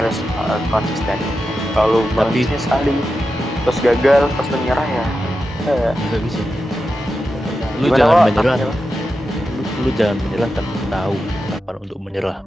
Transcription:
Already playing: E2 B2 E3
0.09 E1 E2 B2 E3, snare
0.27 E1 E2 B2 E3 F#5, kick, crash
0.46 E2 B2 E3, snare
0.63 E1 E2 B2 E3 G#5, kick, crash
0.82 E1 E2 B2 E3, snare
1.00 A1 A2 E3 A3 A5, kick, crash
1.18 A1 A2 E3 A3, snare
1.29 kick
1.37 A1 A2 E3 A3 C#6, kick, crash
1.56 F#2 A2 E3 A3, snare
1.74 A1 A2 E3 A3, kick, crash
1.91 A1 A2 E3 A3, snare
2.10 A1 A2 E3 A3, kick, crash
2.29 A2 E3 A3, snare
2.46 E1 E2 B2 E3 E5, kick, crash
2.64 E1 E2 B2 E3, snare
2.74 kick
2.84 D2 E2 B2 E3, kick, crash
3.02 E1 E2 B2 E3, snare
3.19 E1 E2 B2 E3 G#5, kick, crash
3.39 E2 B2 E3, snare
3.56 E1 E2 B2 E3 G#5, kick, crash
3.75 E1 E2 B2 E3, snare
3.93 F#1 F#2 C#3 F#3 A5, kick, crash
4.11 F#1 F#2 C#3 F#3, snare
4.21 kick
4.30 F#1 F#2 C#3 F#3, kick, crash
4.48 E2 F#2 C#3 F#3, snare
4.67 F#1 F#2 C#3 F#3, kick, snare
4.85 F#1 F#2 C#3 F#3
5.04 F#1 F#2 C#3 F#3, kick, mid tom
5.23 F#2 C#3 F#3, floor tom
5.41 A1 A2 E3 A3, kick, open hi-hat
5.58 A1 A2 E3, snare
5.77 A1 A2 E3, kick, open hi-hat
5.95 A1 A2 E3 A3, snare
6.14 A1 A2 E3, kick, open hi-hat
6.33 A1 A2 E3, snare
6.42 kick
6.51 A1 A2 E3, kick, open hi-hat
6.69 A1 A2 E3, snare
6.88 D2 D3 A3 D4, kick, open hi-hat
7.07 D2 D3 A3, snare
7.24 D2 D3 A3, kick, open hi-hat
7.43 D3 A3, snare
7.61 D2 D3 A3 D4, kick, open hi-hat
7.79 D2 D3 A3, snare
7.90 kick
7.99 D2 D3 A3, kick, open hi-hat
8.16 A1 A2 E3 A3, snare
8.35 A1 A2 E3 A3, kick, open hi-hat
8.52 A1 A2 E3, snare
8.70 A1 A2 E3, kick, open hi-hat
8.90 A1 A2 E3 A3, snare
9.09 A1 A2 E3, kick, open hi-hat
9.28 A1 A2 E3, snare
9.37 kick
9.46 C#2 A2 E3, kick, open hi-hat
9.63 C2 C3 G3 C4, snare
9.82 C2 C3 G3 C4, kick, open hi-hat
10.01 C2 C3 G3, snare
10.19 C2 C3 G3, kick, open hi-hat
10.38 C3 G3, snare
10.55 C2 C3 G3 C4, kick, open hi-hat
10.74 C2 C3 G3, snare
10.84 kick
10.92 G1 C3 G3, kick, snare
11.11 C3 G3, snare
11.28 A1 A2 E3 A3, kick, open hi-hat
11.47 A1 A2 E3, snare

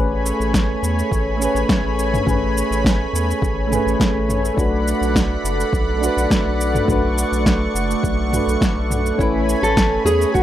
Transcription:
Already playing: A1 A3 C#4 G#4 C#5 G#5 B5
0.00 B4
0.26 shaker
0.40 A1, shaker
0.54 kick, snare, shaker
0.83 E2, shaker
0.99 shaker
1.12 A1, kick, shaker
1.37 A3 C#4
1.42 G#4 B4, shaker
1.55 A1, shaker
1.69 kick, snare, shaker
1.84 A1
1.99 shaker
2.14 mid tom, shaker
2.23 A1 A3 C#4, kick
2.28 G#4 B4, mid tom, shaker
2.58 shaker
2.71 A1, shaker
2.84 kick, snare, shaker
3.13 E2, shaker
3.31 shaker
3.42 A1, kick, shaker
3.67 A3 C#4
3.72 G#4 B4, mid tom, shaker
3.86 A1, shaker
4.00 kick, snare, shaker
4.15 A1
4.29 mid tom, shaker
4.45 shaker
4.54 B1 A3 D4 D5 F#5 B5, kick
4.59 F#4 B4, shaker
4.88 shaker
5.01 B1, shaker
5.15 kick, snare, shaker
5.44 F#1, shaker
5.60 shaker
5.73 B1, kick, shaker
5.98 A3 D4
6.03 F#4 B4, shaker
6.17 B1, shaker
6.31 kick, snare, shaker
6.45 B1
6.61 shaker
6.75 mid tom, shaker
6.85 B1 A3 D4, kick, mid tom
6.89 F#4 B4 C#6, shaker
7.18 shaker
7.32 B1, shaker
7.46 kick, snare, shaker
7.75 F#1, shaker
7.91 shaker
8.03 B1, kick, shaker
8.29 A3 D4, mid tom
8.34 F#4 B4, shaker
8.47 B1, shaker
8.61 kick, snare, shaker
8.76 B1
8.91 mid tom, shaker
9.06 shaker
9.15 A1 A3 C#4, kick
9.20 E4 B4 C#5 G#5 B5, shaker
9.49 shaker
9.62 A1 A4, shaker
9.77 kick, snare, shaker
10.05 E2 G#4, shaker
10.22 shaker
10.34 A1 F#4, kick, shaker

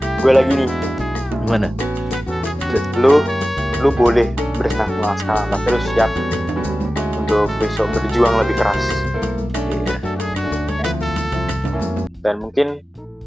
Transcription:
Already playing: C2
0.02 A3 E4 G4, high conga, high timbale, claves, maracas
0.17 E2, high bongo, low bongo, high conga, low timbale, maracas
0.34 F4 A4, high conga, high timbale, maracas
0.50 G#3 D4 E4 F#4 G#4, high bongo, high conga, high timbale, claves, maracas
0.66 G#3 B3 D4 E4 F#4, high conga, maracas
0.82 high bongo, high conga, high timbale, maracas
0.98 B1 E4 G#4, high bongo, high conga, maracas
1.15 high bongo, high conga, low timbale, claves, maracas
1.31 G#3 D4 E4, high bongo, high conga, low timbale
1.47 A1, high bongo, low bongo, high conga, maracas
1.63 high bongo, high conga, low timbale, maracas
1.79 B3 C#4 F#4, high bongo, high conga, high timbale, claves, maracas
1.95 high conga, high timbale, maracas
2.11 F#4 B4, high bongo, high conga, high timbale, claves, maracas
2.27 E2 B3 C#4 F#4 A4, high conga, maracas
2.43 E4 G#4, high bongo, high conga, high timbale, maracas
2.59 C#4 F#4, high conga, high timbale, claves, maracas
2.69 B3 C#4 F#4
2.76 F#2, high bongo, low bongo, high conga, maracas
2.92 F#4 A4, high timbale, maracas
3.08 A#3 E4 F#4 G4 A#4, high bongo, high conga, high timbale, claves, maracas
3.25 A#4 C#5, high bongo, high conga, maracas
3.41 high bongo, high conga, high timbale, maracas
3.56 C#2 A#3 E4 G4, high conga, high timbale, maracas
3.73 high bongo, high conga, low conga, high timbale, claves, maracas
3.90 high bongo, high conga, low conga, maracas
3.96 A#3 E4 G4
4.05 B1, high bongo, low bongo, high conga, high timbale, maracas
4.22 high bongo, high conga, maracas
4.37 C#4 D4 A4, high bongo, high conga, high timbale, claves, maracas
4.55 high conga, high timbale, maracas
4.70 F#4 B4, high bongo, high conga, high timbale, claves, maracas
4.86 F#2 C#4 D4 F#4 A4, high conga, maracas
5.03 D4 G#4, high bongo, high conga, high timbale, maracas
5.19 D4 F#4, high conga, high timbale, claves, maracas
5.27 C#4 D4 A4
5.34 A1, high bongo, low bongo, high conga, maracas
5.51 F#4 A4, high conga, high timbale, maracas
5.67 G3 B3 C#4 F#4 G4 B4, high bongo, high timbale, claves, maracas
5.83 A4, high bongo, high conga, maracas
5.87 C#5
5.99 high bongo, high conga, high timbale, maracas
6.15 E2 G3 B3 C#4 F#4, high bongo, high timbale, maracas
6.31 high bongo, high conga, low conga, high timbale, claves, maracas
6.47 low bongo, high conga, low conga, high timbale, maracas
6.56 G3 B3 C#4 F#4
6.63 D2, high conga, low timbale, maracas
6.80 low bongo, high conga, low timbale, maracas
6.96 G#3 C#4 E4 F#4, high bongo, high conga, high timbale, claves, maracas
7.12 high conga, high timbale, maracas
7.28 G#4 B4, high bongo, high conga, high timbale, claves, maracas
7.44 A1 G#3 C#4 E4 F#4 A4, high conga, maracas
7.60 E4 G#4, high bongo, high conga, high timbale, maracas
7.76 D4 F#4, high conga, high timbale, claves, maracas
7.86 G#3 C#4 E4 A4
7.92 C2, high bongo, low bongo, high conga, low timbale, maracas
8.09 F#4 A4, high timbale, maracas
8.25 A#3 E4 F#4 G4 A#4, high bongo, high conga, high timbale, claves, maracas
8.41 G4 C5, high bongo, high conga, maracas
8.57 high bongo, high conga, high timbale, maracas
8.73 C2 A#3 E4 F#4, high conga, high timbale, maracas
8.89 high bongo, high conga, low conga, high timbale, claves, maracas
9.05 high bongo, high conga, low conga, maracas
9.14 A#3 E4 A4
9.22 B1, high bongo, low bongo, high conga, high timbale, maracas
9.38 high bongo, high conga, maracas
9.54 A3 C#4 D4, high bongo, high timbale, claves, maracas
9.70 high conga, high timbale, maracas
9.86 F#4 B4, high bongo, high conga, high timbale, claves, maracas
10.03 F#2 A3 C#4 D4 F#4 A4, high conga, maracas
10.15 D4 F#4, high conga
10.19 D4 G#4, high bongo, high timbale, maracas
10.35 D4 F#4, high conga, high timbale, claves, maracas
10.43 A3 C#4 D4
10.51 D2, high bongo, low bongo, high conga, maracas
10.68 A4 C#5, high conga, high timbale, maracas
10.84 F3 C4 E4 F4 B4, high bongo, high conga, high timbale, claves, maracas
11.00 F4 A4, high bongo, high conga, maracas
11.16 high bongo, high conga, high timbale, maracas
11.32 C2 F3 C4 E4, high bongo, high conga, high timbale, maracas
11.49 low bongo, high conga, low conga, high timbale, claves, maracas
11.64 low bongo, high conga, low conga, high timbale, maracas
11.73 A#3 C#4 E4
11.79 F2, low bongo, high conga, low timbale, maracas
11.96 low bongo, high conga, low timbale, maracas

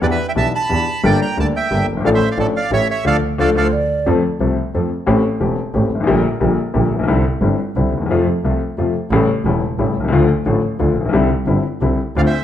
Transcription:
0.01 E2 E3 B3 D4 G4 B4 D5
0.11 B4 E5
0.29 E5 G5
0.36 B1 B2 E3 B3 D4 G4 E5 A5
0.55 A5 B5
0.69 E2 E3 B3 D4 G4
1.03 G1 G2 G3 A#3 D4 A4 D5 G5
1.22 G5 A#5
1.37 D2 D3 G3 A#3 D4 A4 D5 A5
1.56 E5 G5
1.71 G1 G2 G3 A#3 D4 A4
1.89 F#1 G1
1.97 G1 G#1
2.04 A1 A2 F3 A3 D4 A4 D5 F5
2.15 C5 E5
2.31 D5 F5
2.37 A1 A2 F3 A3 D4 A4 D5
2.56 D5 F5
2.71 A1 A2 E3 A3 C#4 G4 C#5 E5
2.91 C#5 E5
3.05 D2 D3 F3 A3 A4 D5 F5
3.38 D2 D3 F3 A3 A4 D5 F5
3.55 D2 D3 F3 A3 A4 D5 F5
3.64 C5
3.73 D5
4.06 F2 F3 A3 C4 A4
4.40 C2 C3 F3 A3 C4 A4
4.74 F2 F3 A3 C4 A4
5.06 A1 A2 E3 A3 C4 G4
5.40 E1 E2 E3 A3 C4 G4
5.74 A1 A2 E3 A3 C4 G4
5.91 G1 G#1
6.00 G#1 A1
6.06 A#1 A#2 D3 G3 A#3 G4
6.40 A#1 A#2 D3 G3 A#3 G4
6.74 A#1 A#2 D3 G3 A#3 G4
6.91 A1 A#1
6.99 A#1 B1
7.08 C2 C3 D3 G3 C4 E4
7.41 G1 G2 D3 G3 C4 E4
7.76 C2 C3 D3 G3 C4 E4
7.93 D2 D#2
8.02 D#2
8.06 E2
8.10 F2 C3 F3 A3 F4
8.44 C2 C3 F3 A3 F4
8.78 F2 C3 F3 A3 F4
9.11 A1 A2 C#3 G3 A3 E4
9.45 E1 E2 C#3 G3 A3 E4
9.79 A1 A2 C#3 G3 A3 E4
9.96 C2
10.00 B1
10.04 C2 C#2
10.12 D2 D3 F3 A3 F4
10.46 A1 A2 D3 F3 A3 F4
10.79 D2 D3 F3 A3 F4
10.96 A1 A#1
11.05 A#1
11.09 B1 C2 D3
11.13 C2 C3 G3 C4 E4
11.47 G1 G2 D3 G3 C4 E4
11.81 C2 C3 D3 G3 C4 E4
12.16 D2 D3 A3 C4 F4 D5 F5
12.26 C5 E5

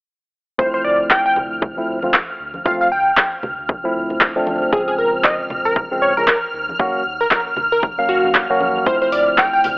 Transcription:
0.58 F3 A3 C4 E4 C5 F6, kick
0.74 C5
0.84 D2 D5
1.11 G5, kick, clap
1.26 G5
1.36 D2, low conga
1.52 D2
1.62 kick, low conga
1.77 F3 A3 C4 E4
1.88 D2
2.03 D2 F3 A3 C4 F4, high conga
2.14 kick, clap
2.40 D2
2.54 high conga
2.65 F3 A3 C4 F4 F5, kick
2.81 F5
2.92 D2 G5
3.17 kick, clap
3.43 D2, low conga
3.59 D2
3.69 kick, low conga
3.84 F3 A3 C4 E4
3.95 D2
4.10 D2, high conga
4.21 kick, clap
4.36 F3 A3 C4 D4
4.47 D2, high conga
4.62 high conga
4.72 C#3 F3 G#3 C4 G#4, kick
4.88 G#4
4.98 A#1 A#4
5.24 D#5, kick, clap
5.50 A#1, low conga
5.65 A#1 A#4
5.76 kick, low conga
5.91 C#3 F3 G#3 C4
6.02 A#1 C#5
6.17 A#1 C#3 F3 G#3 C#4 A#4, high conga
6.28 A#4, kick, clap
6.54 D#2
6.69 high conga
6.79 F#3 A#3 C#4 F#4, kick
7.05 D#2
7.21 A#4
7.31 A#4, kick, clap
7.57 D#2, low conga
7.72 D#2 A#4
7.83 kick, low conga
7.98 F#3 A#3 C#4 F5
8.09 D#2 F#4
8.24 D#2, high conga
8.35 kick, clap
8.50 F#3 A#3 C#4 F#4
8.60 D#2, high conga
8.76 high conga
8.86 F3 A3 C4 E4 C5, kick
9.02 C5
9.12 D2 D5, open hi-hat
9.38 G5, kick, clap
9.53 G5
9.64 D2, open hi-hat, low conga

